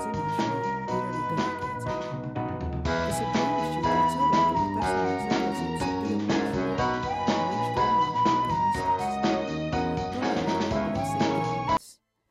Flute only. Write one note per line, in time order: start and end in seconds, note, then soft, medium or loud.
0.00 0.14 A#4 medium
0.15 0.84 A#4 medium
0.89 2.33 B4 loud
3.11 3.80 G#5 loud
3.82 4.17 B5 loud
4.18 4.56 B5 loud
4.55 4.81 A#5 loud
4.80 5.06 G#5 loud
5.05 5.55 F#5 medium
7.05 7.78 G#5 loud
7.77 8.13 B5 loud
8.13 8.52 B5 loud
8.51 8.98 A#5 loud
8.99 9.45 F#5 medium
10.95 11.69 G#5 loud
11.68 11.77 B5 loud